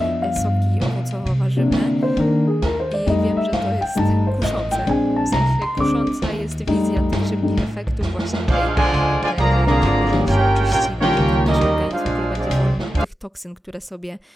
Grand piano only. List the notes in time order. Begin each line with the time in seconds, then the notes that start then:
Already playing: F3 B3 D4 E5
0.22 F5
1.57 C3 A#3 D4
2.03 C5
2.17 D#3 A#3 D4 A#4
2.47 G#4
2.64 A#4
2.80 C5
2.94 D5
3.06 G3 A3 D#4 D#5
3.37 E5
3.54 F5
3.81 G5
3.95 G3 A3 D#4 A5
4.27 C5
4.44 D#5
4.72 G5
4.86 G#3 C4 D4 G#5
5.17 A5
5.33 A#5
5.62 C6
5.77 G#3 C4 D4 D6
6.67 G3 A3 D#4
7.43 G3 A3 D#4
9.66 D3 G#3 A#3 C4 F4
10.11 D#3 G3 A#3 C#4 G4
11.01 D#3 G3 A#3 C#4 F4